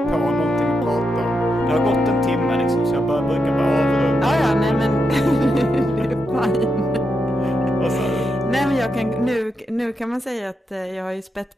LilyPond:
<<
  \new Staff \with { instrumentName = "Flugelhorn" } { \time 4/4 \key d \minor \tempo 4 = 77 bes'1 | a'1 | d''1 | }
  \new Staff \with { instrumentName = "French horn section" } { \time 4/4 \key d \minor f'4 g'8 f'8 e'8 d'8 f'4 | e'8 f'8 e'2. | a'4 g'8 fis'8 a'8 g'8 fis'8 a'8 | }
  \new Staff \with { instrumentName = "Euphonium" } { \time 4/4 \key d \minor d'4 bes4 c'4 c'8 d'8 | cis'4. e'8 cis'8 cis'8 f'8 e'8 | fis'8 d'8 c'4. r4. | }
  \new Staff \with { instrumentName = "Trombone" } { \clef bass \time 4/4 \key d \minor f1 | e1 | fis1 | }
  \new Staff \with { instrumentName = "Tuba" } { \clef bass \time 4/4 \key d \minor bes,,1 | cis,1 | c,1 | }
>>